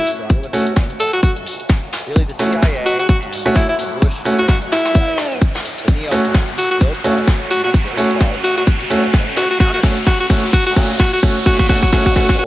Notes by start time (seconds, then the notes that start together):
Already playing: riser
0.07 open hi-hat, shaker
0.29 kick, closed hi-hat, shaker
0.43 closed hi-hat
0.53 A3 C#4 F#4, open hi-hat, shaker
0.66 closed hi-hat
0.76 kick, snare, closed hi-hat, shaker
0.90 closed hi-hat
0.99 A4, open hi-hat, shaker
1.13 F#4, closed hi-hat
1.23 F#4, kick, closed hi-hat, shaker
1.36 closed hi-hat
1.46 open hi-hat, shaker
1.60 closed hi-hat
1.69 kick, snare, closed hi-hat, shaker
1.93 snare, open hi-hat, shaker
2.16 kick, closed hi-hat, shaker
2.29 closed hi-hat
2.39 A3 C#4 F#4, snare, open hi-hat, shaker
2.53 closed hi-hat
2.62 kick, snare, closed hi-hat, shaker
2.76 closed hi-hat
2.86 F#4, open hi-hat, shaker
2.99 F#4, snare, closed hi-hat
3.08 F#4, kick, closed hi-hat, shaker
3.23 closed hi-hat
3.33 open hi-hat, shaker
3.46 A3 C#4 F#4, closed hi-hat
3.55 E4, kick, snare, closed hi-hat, shaker
3.69 E4
3.79 open hi-hat, shaker
4.02 kick, closed hi-hat, shaker
4.15 closed hi-hat
4.25 A3 C#4 F#4, open hi-hat, shaker
4.38 F#4, closed hi-hat
4.48 F#4, kick, snare, closed hi-hat, shaker
4.62 closed hi-hat
4.72 E4, snare, open hi-hat, shaker
4.85 snare, closed hi-hat, shaker
4.95 kick, closed hi-hat, shaker
5.09 closed hi-hat
5.17 snare, open hi-hat, shaker
5.32 closed hi-hat
5.41 kick, closed hi-hat, shaker
5.54 snare, shaker
5.65 open hi-hat
5.78 closed hi-hat, shaker
5.88 kick, closed hi-hat, shaker
6.01 closed hi-hat
6.11 A3 C#4 F#4, snare, open hi-hat, shaker
6.25 closed hi-hat
6.34 kick, snare, closed hi-hat, shaker
6.48 closed hi-hat
6.58 F#4, open hi-hat, shaker
6.71 F#4, snare, closed hi-hat
6.81 kick, closed hi-hat, shaker
6.94 closed hi-hat
7.04 A3 C#4 F#4, open hi-hat, shaker
7.18 closed hi-hat
7.27 kick, snare, closed hi-hat, shaker
7.50 F#4, open hi-hat, shaker
7.64 F#4
7.74 kick, closed hi-hat, shaker
7.87 closed hi-hat
7.97 A3 C#4 F#4, open hi-hat, shaker
8.11 closed hi-hat
8.20 kick, snare, closed hi-hat, shaker
8.34 closed hi-hat
8.44 F#4, open hi-hat, shaker
8.57 F#4, closed hi-hat
8.67 kick, closed hi-hat, shaker
8.80 closed hi-hat
8.90 A3 C#4 F#4, open hi-hat, shaker
9.04 closed hi-hat
9.13 kick, snare, closed hi-hat, shaker
9.36 F#4, snare, open hi-hat, shaker
9.50 F#4
9.60 F#4, kick, closed hi-hat, shaker
9.73 F#4, closed hi-hat
9.83 A3 C#4 F#4, kick, snare, open hi-hat, shaker
9.97 closed hi-hat
10.06 F#4, kick, snare, closed hi-hat, shaker
10.20 F#4, closed hi-hat
10.30 A3 C#4 F#4, kick, open hi-hat, shaker
10.43 snare, closed hi-hat
10.53 F#4, kick, closed hi-hat, shaker
10.66 F#4, closed hi-hat
10.76 A3 C#4 F#4, kick, open hi-hat, shaker
10.90 closed hi-hat
11.00 F#4, kick, snare, closed hi-hat, shaker
11.13 F#4
11.23 A3 C#4 F#4, kick, open hi-hat, shaker
11.46 A3 C#4 F#4, kick, closed hi-hat, shaker
11.59 F#4, kick, closed hi-hat
11.69 A3 C#4 F#4, kick, open hi-hat, shaker
11.82 F#4, kick, closed hi-hat
11.92 A3 C#4 F#4, kick, snare, closed hi-hat, shaker
12.06 F#4, kick, open hi-hat
12.16 A3 C#4 F#4, kick, snare, open hi-hat, shaker
12.29 F#4, kick, snare, closed hi-hat, shaker
12.39 F#4